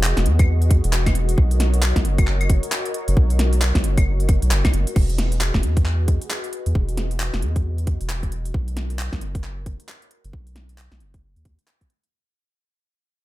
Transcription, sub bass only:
0.00 0.14 E1 loud
0.17 0.27 E1 medium
0.26 0.82 E2 medium
0.84 1.36 E1 loud
1.38 1.94 B1 loud
1.96 2.06 B1 medium
2.05 2.61 F#1 medium
3.08 3.16 F#1 loud
3.17 3.73 B1 loud
3.75 3.85 B1 medium
3.84 4.40 F#1 medium
4.42 4.53 B1 loud
4.51 4.63 F#1 loud
4.65 4.73 B1 medium
4.74 4.86 F#1 medium
4.96 5.52 E1 loud
5.54 5.65 E1 medium
5.63 6.19 E2 medium
6.66 6.74 E2 medium
6.75 7.31 E1 loud
7.34 7.44 E1 medium
7.42 7.98 E2 medium
8.01 8.53 E1 loud
8.54 9.10 B1 loud
9.13 9.23 B1 medium
9.21 9.77 F#1 medium
10.25 10.32 F#1 medium
10.33 10.89 B1 medium
10.92 11.02 B1 medium
11.01 11.36 F#1 medium
11.36 11.44 D#2 medium
11.45 11.57 D#2 medium

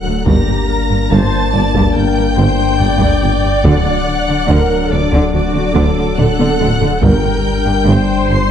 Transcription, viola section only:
0.00 0.27 A4 medium
0.26 0.68 G4 medium
0.69 1.11 A#4 medium
1.11 1.53 C5 loud
1.53 1.96 D5 medium
1.95 2.37 A#4 medium
2.38 2.80 C5 loud
2.80 4.46 D5 loud
4.49 4.92 A#4 loud
4.92 5.34 A4 medium
5.34 5.75 F#4 loud
5.77 7.03 A4 loud
7.04 7.88 A#4 loud
7.88 8.51 C5 loud

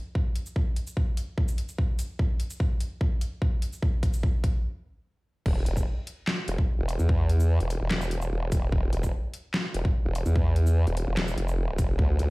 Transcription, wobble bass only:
5.46 5.65 E1 loud
5.66 5.85 E1 medium
6.48 6.57 E1 loud
6.79 6.98 E1 loud
6.99 7.59 E2 loud
7.60 7.79 E1 loud
7.81 7.89 E1 loud
7.91 8.30 E1 medium
8.32 8.71 E1 loud
8.72 8.91 E1 loud
8.93 9.12 E1 loud
9.74 9.83 E1 loud
10.05 10.24 E1 loud
10.26 10.85 E2 loud
10.87 11.06 E1 medium
11.07 11.16 E1 loud
11.17 11.36 E1 medium
11.38 11.77 F1 medium
11.78 11.97 F1 loud
11.99 12.18 D2 loud
12.19 12.30 D2 medium

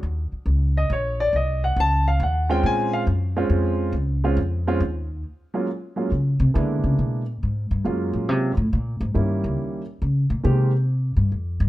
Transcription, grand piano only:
0.77 0.91 D#5 medium
0.93 1.20 C#5 medium
1.20 1.34 D5 medium
1.36 1.63 D#5 medium
1.64 1.77 F#5 medium
1.80 2.07 A5 loud
2.08 2.21 F5 medium
2.23 2.50 F#5 medium
2.49 3.04 G#3 medium
2.49 3.04 C4 medium
2.49 3.05 C#4 medium
2.49 3.05 F4 medium
2.49 2.64 G5 medium
2.66 2.93 G#5 loud
2.93 3.02 F5 medium
3.36 3.91 G#3 medium
3.36 3.91 C4 medium
3.36 3.91 C#4 medium
3.36 3.92 F4 medium
4.24 4.36 G#3 medium
4.24 4.37 C4 medium
4.24 4.36 C#4 medium
4.24 4.37 F4 medium
4.67 4.80 G#3 medium
4.67 4.80 C4 medium
4.67 4.80 C#4 medium
4.67 4.80 F4 medium
5.54 5.66 F#3 medium
5.54 5.66 G#3 medium
5.54 5.67 A#3 medium
5.54 5.67 C#4 medium
5.54 5.67 F4 medium
5.96 6.09 F#3 medium
5.96 6.09 G#3 soft
5.96 6.09 A#3 soft
5.96 6.09 C#4 soft
5.96 6.10 F4 medium
6.54 7.21 G#3 medium
6.54 7.21 A#3 soft
6.54 7.21 B3 soft
6.54 7.21 D4 soft
6.54 7.21 E4 medium
7.84 8.51 F#3 soft
7.84 8.51 G#3 medium
7.84 8.51 A#3 soft
7.84 8.51 C#4 soft
7.84 8.52 F4 medium
9.14 9.81 D#3 medium
9.14 9.81 G3 soft
9.14 9.81 A#3 soft
9.14 9.81 C#4 soft
9.14 9.81 E4 medium
10.43 10.70 D#3 medium
10.43 10.70 G#3 medium
10.43 10.70 A#3 medium
10.43 10.71 C4 medium
10.43 10.71 G4 medium

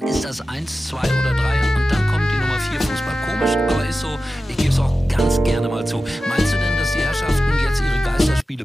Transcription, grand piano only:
0.00 0.11 A3 medium
0.00 0.11 C4 medium
0.00 0.11 D#4 medium
0.00 0.11 G4 medium
3.40 3.68 A#3 medium
3.40 3.68 D4 medium
3.40 3.68 F4 medium
3.40 3.68 A4 medium
5.18 5.46 A#3 medium
5.18 5.46 D4 soft
5.18 5.47 F4 medium
5.18 5.47 A4 medium

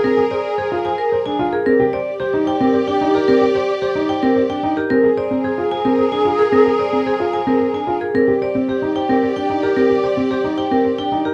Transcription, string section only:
0.00 1.48 G#4 medium
0.00 1.49 A#4 medium
1.66 4.73 G4 medium
1.66 4.73 D5 medium
4.90 7.97 G#4 medium
4.90 7.97 A#4 medium
8.15 11.21 G4 medium
8.15 11.21 D5 medium

